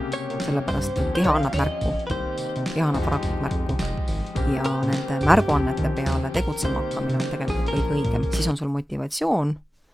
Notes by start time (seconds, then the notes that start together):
Already playing: C3 C#3 A#3 G4
0.12 A#2 C#5, closed hi-hat, tambourine
0.30 A#2, closed hi-hat
0.40 snare, clap, closed hi-hat, tambourine
0.68 G2 C5, kick, open hi-hat, tambourine
0.86 closed hi-hat
0.96 D#2 F3 C4 C#4 G4, kick, snare, closed hi-hat, tambourine
1.15 C#5
1.24 D#3 F5, kick, closed hi-hat
1.43 closed hi-hat
1.53 D#2 D#5, snare, clap, closed hi-hat, tambourine
1.81 A#1, kick, open hi-hat, tambourine
1.99 closed hi-hat
2.07 C2 D#3 A#3 B4, kick, closed hi-hat, tambourine
2.11 C4 G4 C5
2.38 C3, closed hi-hat, tambourine
2.56 C3, closed hi-hat
2.66 snare, clap, closed hi-hat, tambourine
2.93 F1 F3 G#3 D#4 F#4, kick, open hi-hat, tambourine
3.02 G4
3.12 closed hi-hat
3.23 F1, kick, snare, closed hi-hat, tambourine
3.51 F2, kick, closed hi-hat
3.69 kick, closed hi-hat
3.79 F1 D#5, snare, clap, closed hi-hat, tambourine
3.98 kick
4.08 G#1, open hi-hat, tambourine
4.26 closed hi-hat
4.35 A#1 C#3 A#3 C4 G4, kick, closed hi-hat, tambourine
4.64 A#2 C5, closed hi-hat, tambourine
4.83 A#2, closed hi-hat
4.93 snare, clap, closed hi-hat, tambourine
5.21 G2 G4, kick, open hi-hat, tambourine
5.39 closed hi-hat
5.49 D#2 F3 C4 C#4 G4, kick, snare, closed hi-hat, tambourine
5.77 D#3, kick, closed hi-hat
5.97 closed hi-hat
6.06 D#2, snare, clap, closed hi-hat, tambourine
6.34 A#1 A#4, kick, open hi-hat, tambourine
6.52 closed hi-hat
6.62 C2 D#3 A#3 C4 G4 C5, kick, closed hi-hat, tambourine
6.91 C3, closed hi-hat, tambourine
7.09 C3, closed hi-hat
7.20 snare, clap, closed hi-hat, tambourine
7.47 A#1 F3 A#3 C4 G#4, kick, open hi-hat, tambourine
7.55 C#4
7.66 A#4, closed hi-hat
7.76 A#1, kick, snare, closed hi-hat, tambourine
8.04 A#2, kick, closed hi-hat
8.23 kick, closed hi-hat
8.33 A#1, snare, clap, closed hi-hat, tambourine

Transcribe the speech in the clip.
sellepärast, et keha annab märku, keha annab varakult märku ja nende märguannete peale tegutsema hakkamine on tegelikult kõige õigem, siis on sul motivatsioon